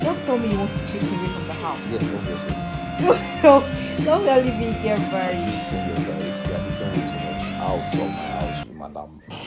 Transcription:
Already playing: G3 D4
0.01 G2 A#3 D5, snare, ride
0.27 D4, ride
0.39 F1
0.51 G1 G2 C5, kick, ride
0.76 A#3, kick, ride
0.89 G2
1.00 G3 A#4, snare, ride
1.14 snare
1.25 D4, kick, ride
1.38 G1
1.51 A#3, ride
1.75 G3, ride
1.86 G1
1.99 A#3, snare, ride
2.24 D4 D5, kick, ride
2.49 F1 F3 F5, kick, ride
2.61 kick
2.73 C4, kick, ride
2.86 C2
2.98 G3 F5, snare, ride
3.23 F4, ride
3.35 F1
3.48 C4 D5, ride
3.73 C2 G3, kick, ride
3.84 F1
3.97 F2 C4 D#5, snare, ride
4.23 F4, ride
4.35 D2
4.46 F1 F3 F5, kick, ride
4.59 kick
4.72 C4, kick, ride
4.83 F2
4.94 G3 F5, snare, ride
5.22 F4, ride
5.33 F1
5.47 C4, ride
5.71 G3, kick, ride
5.82 F1
5.96 C4, snare, ride
6.20 F4 D5, snare, ride
6.44 G1 G2, kick, ride
6.57 kick
6.69 A#3, kick, ride
6.83 D2
6.94 G3 F5, snare, ride
7.18 D4, ride
7.31 G1
7.42 A#3 F5, ride
7.67 D2 G3, kick, ride
7.82 G1
7.92 G2 A#3 G5, snare, ride
8.16 D4 F5, ride
8.28 C2
8.40 D2 D3, kick, ride

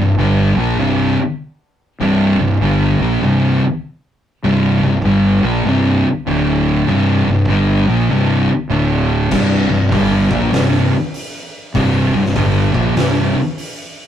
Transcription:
Already playing: C1 C2 G2
0.18 G1 G2 D3 G3
0.56 A#1 A#2 F3 A#3
0.79 C1 C2 G2 C3
2.00 C1 C2 G2 C3
2.39 C1 C2 G2
2.61 G1 G2 D3 G3
3.00 A#1 A#2 F3 A#3
3.22 C1 C2 G2 C3
4.44 C1 C2 G2 C3
4.83 C1 C2 G2
5.05 G1 G2 D3 G3
5.43 A#1 A#2 F3 A#3
5.65 C1 C2 G2 C3
6.27 D1 D2 A2 D3
6.87 C1 C2 G2 C3
7.27 C1 C2 G2
7.49 G1 G2 D3 G3
7.87 A#1 A#2 F3 A#3
8.09 C1 C2 G2 C3
8.70 D1 D2 A2 D3
9.31 C1 C2 G2 C3, kick, crash
9.70 C1 C2 G2
9.92 G1 G2 D3 G3, kick, open hi-hat
10.30 A#1 A#2 F3 A#3, kick
10.52 C1 C2 G2 C3, snare, open hi-hat
11.14 open hi-hat
11.75 C1 C2 G2 C3, kick, open hi-hat
12.13 C1 C2 G2
12.25 snare
12.36 G1 G2 D3 G3, kick, open hi-hat
12.74 A#1 A#2 F3 A#3, kick
12.96 C1 C2 G2 C3, snare, open hi-hat
13.58 open hi-hat

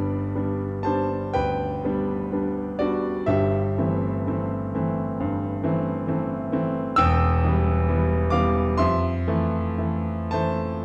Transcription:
Already playing: G1 G2 G3 B3 D4 D5 B5
0.35 G3 B3 D4
0.83 G3 B3 D4 C5 A5
1.34 D2 B4 G5
1.84 G3 B3 D4
2.32 G3 B3 D4
2.79 G3 B3 D4 F#4 D5
3.26 G1 G2 G4 E5
3.78 E3 A3 C4
4.27 E3 A3 C4
4.75 E3 A3 C4
5.20 G2
5.64 E3 A3 C4
6.07 E3 A3 C4
6.52 E3 A3 C4
6.96 E1 E2 G5 E6
7.45 E3 G3 B3
7.88 E3 G3 B3
8.30 E3 G3 B3 F5 D6
8.78 F2 E5 C6
9.28 E3 A3
9.78 E3 A3
10.31 E3 A3 C5 A5

